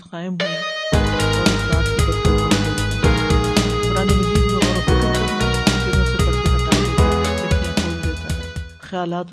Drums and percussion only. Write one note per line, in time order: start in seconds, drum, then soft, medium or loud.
0.93 kick medium
0.93 closed hi-hat medium
1.07 closed hi-hat soft
1.20 closed hi-hat medium
1.33 closed hi-hat medium
1.46 snare loud
1.46 closed hi-hat medium
1.59 closed hi-hat soft
1.73 kick medium
1.73 closed hi-hat medium
1.86 closed hi-hat soft
1.99 kick medium
1.99 closed hi-hat medium
2.12 closed hi-hat soft
2.25 kick medium
2.25 closed hi-hat medium
2.38 closed hi-hat soft
2.51 snare loud
2.51 closed hi-hat medium
2.65 closed hi-hat soft
2.78 closed hi-hat medium
2.91 closed hi-hat soft
3.04 kick medium
3.04 closed hi-hat medium
3.18 closed hi-hat soft
3.30 kick medium
3.30 closed hi-hat medium
3.44 closed hi-hat medium
3.57 snare loud
3.57 closed hi-hat medium
3.70 closed hi-hat soft
3.83 closed hi-hat medium
3.97 closed hi-hat soft
4.09 kick medium
4.09 closed hi-hat medium
4.23 closed hi-hat soft
4.35 kick medium
4.35 closed hi-hat medium
4.49 closed hi-hat soft
4.62 snare loud
4.62 closed hi-hat medium
4.75 closed hi-hat medium
4.88 kick medium
4.88 closed hi-hat medium
5.02 closed hi-hat soft
5.15 closed hi-hat medium
5.28 closed hi-hat soft
5.41 closed hi-hat medium
5.54 closed hi-hat medium
5.67 snare loud
5.67 closed hi-hat medium
5.80 closed hi-hat soft
5.93 kick medium
5.93 closed hi-hat medium
6.06 closed hi-hat soft
6.19 kick medium
6.19 closed hi-hat medium
6.33 closed hi-hat soft
6.46 kick medium
6.46 closed hi-hat medium
6.59 closed hi-hat soft
6.72 snare loud
6.72 closed hi-hat medium
6.85 closed hi-hat medium
6.98 kick medium
6.98 closed hi-hat medium
7.12 closed hi-hat soft
7.25 closed hi-hat medium
7.38 closed hi-hat soft
7.51 kick medium
7.51 closed hi-hat medium
7.64 closed hi-hat medium
7.77 snare loud
7.77 closed hi-hat medium
7.90 closed hi-hat soft
8.03 kick medium
8.03 closed hi-hat medium
8.17 closed hi-hat soft
8.30 kick medium
8.30 closed hi-hat medium
8.43 closed hi-hat soft
8.56 kick medium
8.56 closed hi-hat medium
8.69 closed hi-hat soft
8.82 closed hi-hat medium
8.82 high tom soft
8.96 closed hi-hat soft
9.09 closed hi-hat medium
9.09 mid tom medium
9.22 closed hi-hat soft
9.22 floor tom medium